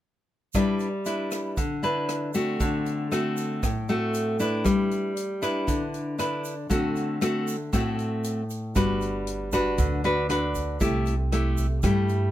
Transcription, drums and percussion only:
0.54 kick medium
0.54 cross-stick medium
0.54 closed hi-hat soft
0.54 shaker medium
0.79 closed hi-hat soft
0.79 shaker soft
1.05 closed hi-hat soft
1.05 shaker soft
1.32 cross-stick medium
1.32 closed hi-hat soft
1.32 shaker medium
1.57 kick medium
1.57 closed hi-hat soft
1.57 shaker soft
1.83 closed hi-hat soft
1.83 shaker soft
2.09 cross-stick medium
2.09 closed hi-hat soft
2.34 closed hi-hat soft
2.34 shaker medium
2.60 kick medium
2.60 closed hi-hat soft
2.60 shaker medium
2.86 closed hi-hat soft
2.86 shaker soft
3.12 cross-stick medium
3.12 closed hi-hat soft
3.12 shaker soft
3.37 closed hi-hat soft
3.37 shaker medium
3.63 kick medium
3.63 cross-stick medium
3.63 closed hi-hat soft
3.63 shaker medium
3.89 closed hi-hat soft
3.89 shaker soft
4.14 closed hi-hat soft
4.14 shaker soft
4.40 closed hi-hat soft
4.40 shaker medium
4.65 kick medium
4.65 cross-stick medium
4.65 closed hi-hat soft
4.65 shaker medium
4.91 closed hi-hat soft
4.91 shaker soft
5.17 closed hi-hat soft
5.17 shaker soft
5.42 cross-stick soft
5.42 closed hi-hat soft
5.42 shaker medium
5.68 kick medium
5.68 closed hi-hat soft
5.68 shaker medium
5.94 closed hi-hat soft
5.94 shaker soft
6.19 cross-stick medium
6.19 closed hi-hat soft
6.19 shaker soft
6.45 closed hi-hat soft
6.45 shaker medium
6.70 kick soft
6.70 closed hi-hat soft
6.70 shaker medium
6.96 closed hi-hat soft
6.96 shaker soft
7.22 cross-stick medium
7.22 closed hi-hat soft
7.22 shaker soft
7.48 closed hi-hat soft
7.48 shaker medium
7.73 kick medium
7.73 cross-stick soft
7.73 closed hi-hat soft
7.73 shaker medium
7.99 closed hi-hat soft
7.99 shaker soft
8.24 closed hi-hat soft
8.24 shaker medium
8.50 closed hi-hat soft
8.50 shaker medium
8.76 kick medium
8.76 cross-stick soft
8.76 closed hi-hat soft
8.76 shaker medium
9.01 closed hi-hat soft
9.01 shaker soft
9.27 closed hi-hat soft
9.52 kick soft
9.52 cross-stick soft
9.52 closed hi-hat soft
9.52 shaker medium
9.78 kick medium
9.78 closed hi-hat soft
9.78 shaker soft
10.04 closed hi-hat soft
10.04 shaker soft
10.30 cross-stick medium
10.30 closed hi-hat soft
10.55 kick soft
10.55 closed hi-hat soft
10.55 shaker medium
10.80 kick medium
10.80 closed hi-hat soft
10.80 shaker medium
11.06 closed hi-hat soft
11.06 shaker soft
11.32 cross-stick medium
11.32 closed hi-hat soft
11.57 kick soft
11.57 closed hi-hat soft
11.57 shaker medium
11.83 kick medium
11.83 cross-stick medium
11.83 closed hi-hat soft
11.83 shaker medium
12.09 closed hi-hat soft
12.09 shaker soft

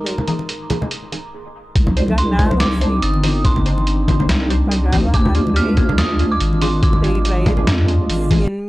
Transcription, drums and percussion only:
0.06 closed hi-hat medium
0.18 low conga medium
0.28 closed hi-hat soft
0.28 high conga medium
0.39 muted conga soft
0.49 closed hi-hat medium
0.70 closed hi-hat soft
0.70 high conga medium
0.70 low conga medium
0.82 low conga medium
0.91 closed hi-hat medium
1.12 closed hi-hat medium
1.12 muted conga soft
1.75 kick loud
1.75 closed hi-hat medium
1.87 low conga medium
1.97 closed hi-hat medium
2.08 muted conga medium
2.18 closed hi-hat medium
2.39 kick medium
2.39 closed hi-hat medium
2.39 low conga medium
2.51 low conga medium
2.60 snare loud
2.60 closed hi-hat medium
2.81 closed hi-hat medium
3.02 closed hi-hat medium
3.14 muted conga soft
3.24 open hi-hat loud
3.24 muted conga medium
3.45 kick loud
3.45 closed hi-hat medium
3.56 low conga medium
3.66 closed hi-hat medium
3.78 muted conga medium
3.87 closed hi-hat medium
4.08 kick medium
4.08 closed hi-hat medium
4.08 high conga medium
4.08 low conga loud
4.20 low conga medium
4.29 snare loud
4.29 closed hi-hat medium
4.50 closed hi-hat medium
4.71 closed hi-hat medium
4.92 kick medium
4.92 open hi-hat medium
4.92 high conga medium
5.14 kick loud
5.14 closed hi-hat medium
5.26 low conga medium
5.35 closed hi-hat medium
5.47 muted conga medium
5.56 closed hi-hat medium
5.77 kick medium
5.77 closed hi-hat medium
5.77 low conga medium
5.89 low conga medium
5.98 snare loud
5.98 closed hi-hat medium
6.19 closed hi-hat medium
6.41 closed hi-hat medium
6.53 muted conga soft
6.62 open hi-hat medium
6.62 muted conga medium
6.83 kick loud
6.83 closed hi-hat medium
6.93 low conga medium
7.04 closed hi-hat soft
7.15 muted conga medium
7.25 closed hi-hat medium
7.46 kick medium
7.46 closed hi-hat medium
7.46 high conga medium
7.46 low conga medium
7.57 low conga medium
7.67 snare loud
7.67 closed hi-hat medium
7.88 closed hi-hat medium
8.10 closed hi-hat medium
8.31 kick medium
8.31 open hi-hat medium
8.31 high conga medium

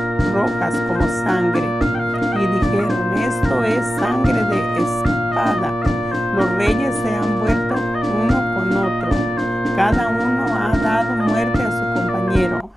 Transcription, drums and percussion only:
0.19 concert bass drum medium
0.19 snare medium
0.46 snare medium
0.60 snare soft
0.73 snare medium
0.87 snare soft
1.00 concert bass drum medium
1.00 snare medium
1.28 snare medium
1.54 snare medium
1.81 concert bass drum soft
1.81 snare medium
2.08 snare soft
2.22 snare medium
2.62 concert bass drum medium
2.62 snare medium
2.89 snare medium
3.16 snare medium
3.43 concert bass drum medium
3.43 snare medium
3.70 snare medium
3.97 snare medium
4.11 snare soft
4.24 concert bass drum medium
4.24 snare medium
4.52 snare medium
4.79 snare medium
5.05 concert bass drum medium
5.05 snare medium
5.32 snare soft
5.46 snare medium
5.86 concert bass drum medium
5.86 snare medium
6.14 snare medium
6.40 snare medium
6.68 concert bass drum medium
6.68 snare medium
6.95 snare medium
7.22 snare medium
7.35 snare soft
7.49 concert bass drum medium
7.49 snare medium
7.76 snare medium
8.03 snare medium
8.30 concert bass drum soft
8.30 snare medium
8.57 snare soft
8.71 snare medium
9.11 concert bass drum medium
9.11 snare medium
9.38 snare medium
9.65 snare medium
9.92 concert bass drum medium
9.92 snare medium
10.19 snare medium
10.46 snare medium
10.73 concert bass drum medium
10.73 snare medium
11.00 snare medium
11.27 snare medium
11.54 concert bass drum soft
11.54 snare medium
11.82 snare soft
11.95 snare medium
12.35 concert bass drum medium
12.35 snare medium

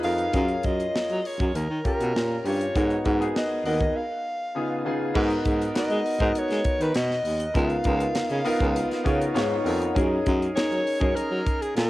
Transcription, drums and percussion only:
0.03 open hi-hat medium
0.18 closed hi-hat soft
0.33 kick loud
0.33 closed hi-hat loud
0.48 closed hi-hat soft
0.63 kick medium
0.63 closed hi-hat medium
0.80 closed hi-hat soft
0.96 snare loud
1.09 closed hi-hat soft
1.25 open hi-hat medium
1.40 kick medium
1.40 closed hi-hat soft
1.55 closed hi-hat medium
1.85 kick medium
1.85 closed hi-hat medium
2.00 closed hi-hat medium
2.16 snare medium
2.45 open hi-hat medium
2.61 closed hi-hat soft
2.76 kick loud
2.76 closed hi-hat loud
2.90 closed hi-hat soft
3.05 kick medium
3.05 closed hi-hat medium
3.22 closed hi-hat soft
3.36 snare loud
3.66 open hi-hat medium
3.81 kick medium
3.81 closed hi-hat soft
5.15 kick loud
5.15 crash loud
5.30 closed hi-hat soft
5.45 kick medium
5.45 closed hi-hat medium
5.61 closed hi-hat soft
5.75 snare loud
5.75 closed hi-hat medium
5.90 closed hi-hat soft
6.06 open hi-hat medium
6.20 kick medium
6.35 closed hi-hat medium
6.50 snare soft
6.50 closed hi-hat soft
6.64 kick medium
6.64 closed hi-hat medium
6.81 closed hi-hat medium
6.95 snare loud
6.95 closed hi-hat medium
7.11 snare soft
7.25 open hi-hat medium
7.40 closed hi-hat medium
7.55 kick loud
7.55 closed hi-hat loud
7.70 closed hi-hat soft
7.84 kick medium
7.84 closed hi-hat medium
8.01 closed hi-hat medium
8.15 snare loud
8.15 closed hi-hat medium
8.30 closed hi-hat soft
8.45 open hi-hat medium
8.61 kick medium
8.76 closed hi-hat medium
8.91 snare soft
8.91 closed hi-hat soft
9.06 kick medium
9.06 closed hi-hat medium
9.21 closed hi-hat medium
9.36 snare loud
9.36 closed hi-hat medium
9.66 open hi-hat medium
9.82 closed hi-hat soft
9.96 kick loud
9.96 closed hi-hat loud
10.26 kick medium
10.26 closed hi-hat medium
10.42 closed hi-hat soft
10.57 snare loud
10.57 closed hi-hat loud
10.72 closed hi-hat soft
10.87 open hi-hat medium
11.01 kick medium
11.17 closed hi-hat medium
11.46 kick medium
11.46 closed hi-hat medium
11.62 closed hi-hat medium
11.77 snare loud
11.77 closed hi-hat medium

